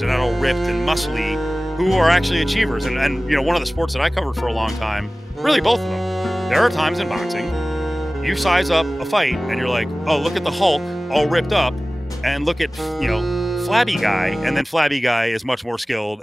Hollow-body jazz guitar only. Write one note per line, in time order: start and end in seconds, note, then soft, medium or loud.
0.00 1.86 F3 soft
0.00 1.91 C4 soft
0.00 1.92 D#4 soft
1.86 3.73 F#3 soft
1.92 3.76 B3 soft
1.97 3.79 D#4 soft
4.37 5.60 B3 soft
4.37 5.61 F4 soft
4.37 5.61 A#4 soft
6.24 7.14 A#3 soft
6.24 7.16 F4 soft
6.24 7.17 G#4 soft
7.15 9.32 A#3 soft
7.15 9.32 F4 soft
7.15 9.33 G#4 soft
9.31 13.03 F3 soft
9.31 11.15 A3 soft
9.31 11.16 D#4 soft
9.36 11.17 F#4 soft
11.16 13.02 A3 soft
11.16 13.03 D#4 soft
11.16 13.03 F#4 soft
13.95 14.54 F3 soft
13.95 14.57 G#3 soft
13.95 14.58 C#4 soft
14.55 14.61 F3 soft
14.55 14.61 G#3 soft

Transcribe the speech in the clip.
They're not all ripped and muscly, who are actually achievers. And and you know, one of the sports that I covered for a long time, really both of them. There are times in boxing, you size up a fight and you're like, oh, look at the Hulk all ripped up, and look at you know flabby guy, and then flabby guy is much more skilled